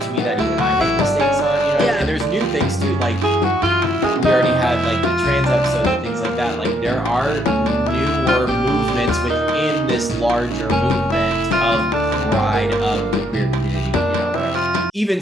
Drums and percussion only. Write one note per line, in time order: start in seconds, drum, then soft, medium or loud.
0.17 high bongo medium
0.17 high conga loud
0.17 short guiro medium
0.38 high bongo soft
0.38 high conga soft
0.38 high timbale medium
0.38 short guiro medium
0.58 high bongo medium
0.58 high conga soft
0.58 low conga medium
0.58 high timbale medium
0.58 long guiro medium
0.78 high bongo soft
0.78 high conga soft
0.99 high bongo medium
0.99 low bongo medium
0.99 high conga loud
0.99 high timbale medium
0.99 low timbale medium
0.99 short guiro medium
1.19 high timbale medium
1.19 short guiro medium
1.39 high bongo medium
1.39 high conga soft
1.39 long guiro medium
1.59 high bongo soft
1.59 high conga soft
1.59 high timbale medium
1.80 high bongo medium
1.80 high conga medium
1.80 high timbale loud
1.80 short guiro medium
2.00 high bongo soft
2.00 high conga soft
2.00 short guiro medium
2.20 high bongo medium
2.20 high conga soft
2.20 high timbale medium
2.20 long guiro medium
2.41 high conga soft
2.41 high timbale medium
2.61 high bongo medium
2.61 low bongo medium
2.61 high conga medium
2.61 high timbale medium
2.61 low timbale medium
2.61 short guiro medium
2.81 high bongo soft
2.81 high conga medium
2.81 short guiro medium
3.02 high bongo medium
3.02 high conga soft
3.02 high timbale loud
3.02 long guiro medium
3.22 high bongo soft
3.22 high conga soft
3.22 high timbale medium
3.42 high bongo medium
3.42 high conga medium
3.42 short guiro medium
3.62 high bongo soft
3.62 high conga soft
3.62 high timbale medium
3.62 short guiro medium
3.82 high bongo medium
3.82 high conga soft
3.82 low conga medium
3.82 high timbale medium
3.82 long guiro medium
4.02 high bongo medium
4.02 high conga soft
4.02 high timbale loud
4.16 high timbale medium
4.23 low bongo medium
4.23 high conga loud
4.23 short guiro medium
4.29 low timbale loud
4.43 low bongo medium
4.43 low timbale loud
4.43 short guiro medium
4.63 high bongo medium
4.63 high conga soft
4.63 long guiro medium
4.83 high bongo soft
4.83 high conga soft
4.83 high timbale medium
5.03 high bongo medium
5.03 high conga medium
5.03 high timbale medium
5.03 short guiro medium
5.24 high bongo soft
5.24 high conga soft
5.24 short guiro medium
5.44 high bongo medium
5.44 high conga soft
5.44 high timbale medium
5.44 long guiro medium
5.64 high bongo soft
5.64 high conga soft
5.64 high timbale medium
5.84 high bongo medium
5.84 low bongo medium
5.84 high conga medium
5.84 high timbale medium
5.84 low timbale medium
5.84 short guiro medium
6.04 high conga soft
6.04 short guiro medium
6.25 high bongo medium
6.25 high conga soft
6.25 high timbale medium
6.25 long guiro medium
6.45 high bongo soft
6.45 high conga soft
6.65 high bongo medium
6.65 high conga medium
6.65 high timbale medium
6.65 short guiro medium
6.85 short guiro medium
7.05 high bongo medium
7.05 high conga soft
7.05 high timbale medium
7.05 long guiro medium
7.26 high bongo soft
7.26 high conga soft
7.46 high bongo medium
7.46 low bongo medium
7.46 high conga medium
7.46 high timbale medium
7.46 low timbale medium
7.46 short guiro medium
7.66 high bongo soft
7.66 high conga medium
7.66 high timbale medium
7.66 short guiro medium
7.86 high bongo medium
7.86 high conga soft
7.86 long guiro medium
8.07 high bongo soft
8.07 high conga soft
8.07 high timbale medium
8.27 high bongo medium
8.27 high conga loud
8.27 high timbale medium
8.27 short guiro medium
8.47 high bongo soft
8.47 high conga soft
8.47 short guiro medium
8.68 high bongo medium
8.68 high conga soft
8.68 high timbale medium
8.68 long guiro medium
8.87 high bongo soft
8.87 high conga soft
8.87 high timbale medium
9.08 high bongo medium
9.08 low bongo medium
9.08 high conga medium
9.08 high timbale medium
9.08 short guiro medium
9.28 high conga soft
9.28 short guiro medium
9.48 high bongo medium
9.48 high conga soft
9.48 high timbale medium
9.48 long guiro medium
9.69 high bongo soft
9.69 high conga soft
9.89 high bongo medium
9.89 high conga medium
9.89 high timbale medium
9.89 short guiro medium
10.10 short guiro medium
10.30 high bongo medium
10.30 high conga soft
10.30 high timbale medium
10.30 long guiro medium
10.50 high bongo soft
10.50 high conga soft
10.70 high bongo medium
10.70 low bongo medium
10.70 high conga medium
10.70 high timbale medium
10.70 short guiro medium
10.90 high bongo medium
10.90 high conga medium
10.90 high timbale medium
10.90 short guiro medium
11.10 high bongo medium
11.10 high conga soft
11.10 long guiro medium
11.31 high bongo soft
11.31 high conga soft
11.31 high timbale medium
11.51 high bongo medium
11.51 high conga medium
11.51 high timbale medium
11.51 short guiro medium
11.71 high bongo soft
11.71 high conga soft
11.71 short guiro medium
11.92 high bongo medium
11.92 high conga soft
11.92 high timbale medium
11.92 long guiro medium
12.12 high bongo soft
12.12 high conga soft
12.12 high timbale medium
12.32 high bongo medium
12.32 low bongo medium
12.32 high conga medium
12.32 high timbale medium
12.32 short guiro medium
12.52 high conga soft
12.52 short guiro medium
12.72 high bongo medium
12.72 high conga soft
12.72 high timbale medium
12.72 long guiro medium
12.92 high bongo soft
12.92 high conga soft
13.13 high bongo medium
13.13 high conga loud
13.13 high timbale medium
13.13 short guiro medium
13.34 short guiro medium
13.53 high bongo medium
13.53 high conga soft
13.53 high timbale medium
13.53 long guiro medium
13.73 high bongo soft
13.73 high conga soft
13.94 high bongo medium
13.94 low bongo medium
13.94 high conga medium
13.94 high timbale medium
13.94 low timbale medium
13.94 short guiro medium
14.14 high bongo soft
14.14 high conga medium
14.14 high timbale medium
14.14 short guiro medium
14.34 high bongo medium
14.34 high conga soft
14.34 long guiro medium
14.54 high bongo soft
14.54 high conga soft
14.54 high timbale medium
14.74 high bongo medium
14.74 high conga medium
14.74 high timbale medium
14.74 short guiro medium